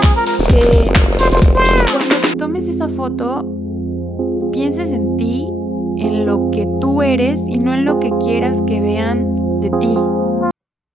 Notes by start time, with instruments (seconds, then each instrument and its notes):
Already playing: analog synth pad F3 G#3 C4, ambient pad F4 C5 A#5
0.03 muted trumpet G#4, kick, snare, clap, closed hi-hat, tambourine, shaker
0.16 muted trumpet A#4, closed hi-hat
0.27 muted trumpet A#4, snare, open hi-hat, tambourine, shaker
0.33 snare, shaker
0.39 wobble bass D#1, snare, closed hi-hat, tambourine, shaker
0.44 snare, shaker
0.50 kick, closed hi-hat, tambourine, shaker
0.62 wobble bass F1, snare, clap, closed hi-hat, tambourine
0.73 kick, open hi-hat, tambourine, shaker
0.85 wobble bass F#1, closed hi-hat, tambourine
0.95 kick, snare, clap, closed hi-hat, tambourine, shaker
1.08 closed hi-hat, tambourine
1.18 wobble bass F1, muted trumpet C5, snare, open hi-hat, tambourine, shaker
1.25 snare, shaker
1.32 wobble bass F1, muted trumpet C5, snare, closed hi-hat, tambourine, shaker
1.37 snare, shaker
1.42 wobble bass F1, kick, snare, closed hi-hat, tambourine, shaker
1.55 muted trumpet C5, closed hi-hat, tambourine
1.65 open hi-hat, tambourine, shaker
1.77 snare, closed hi-hat, tambourine, shaker
1.88 clap, closed hi-hat, tambourine
2.01 snare, closed hi-hat, tambourine, shaker
2.11 snare, open hi-hat, tambourine, shaker
2.24 snare, closed hi-hat, tambourine
2.34 analog synth pad F2 F3 G#3 C4, synth stab C4 F4 G#4, ambient pad F4
2.57 synth stab C4 F4 G#4, ambient pad C5
2.88 ambient pad G#5
4.19 synth stab C4 F4 G#4
4.42 synth stab C4 F4 G#4
6.04 synth stab C4 F4 G#4
6.27 synth stab C4 F4 G#4
7.88 synth stab C4 F4 G#4
8.11 synth stab C4 F4 G#4
9.32 ambient pad A#5
9.73 analog synth pad A#3, synth stab C4 F4 G#4
9.96 synth stab C4 F4 G#4
10.42 muted trumpet F4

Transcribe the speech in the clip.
que, que cuando te tomes esa foto, pienses en ti, en lo que tú eres y no en lo que quieras que vean de ti.